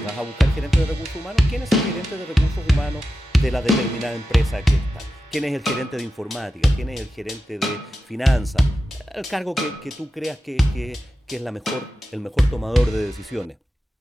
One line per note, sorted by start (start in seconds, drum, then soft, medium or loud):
0.09 ride soft
0.40 kick medium
0.40 ride soft
0.73 kick medium
0.73 ride medium
1.05 ride soft
1.38 kick medium
1.38 ride soft
1.71 snare loud
1.71 ride medium
2.04 ride soft
2.37 kick medium
2.37 ride soft
2.69 kick loud
2.69 ride medium
3.02 ride soft
3.35 kick loud
3.35 ride soft
3.68 snare loud
3.68 ride medium
4.01 ride soft
4.34 kick medium
4.34 ride soft
4.67 kick medium
4.67 closed hi-hat medium
5.00 closed hi-hat soft
5.33 closed hi-hat medium
5.66 cross-stick medium
5.66 closed hi-hat medium
5.99 closed hi-hat soft
6.31 closed hi-hat medium
6.64 kick medium
6.64 closed hi-hat medium
6.97 closed hi-hat soft
7.29 closed hi-hat medium
7.62 cross-stick medium
7.62 closed hi-hat medium
7.93 closed hi-hat soft
8.26 kick medium
8.26 closed hi-hat medium
8.58 kick medium
8.58 closed hi-hat medium
8.91 closed hi-hat soft
9.24 closed hi-hat medium
9.57 cross-stick medium
9.57 closed hi-hat medium
9.91 closed hi-hat soft
10.24 closed hi-hat soft
10.59 kick medium
10.59 closed hi-hat medium
10.94 closed hi-hat soft
11.29 closed hi-hat medium
11.66 cross-stick medium
11.66 closed hi-hat medium
12.02 closed hi-hat soft
12.39 kick medium
12.39 closed hi-hat soft
12.76 kick medium
12.76 ride soft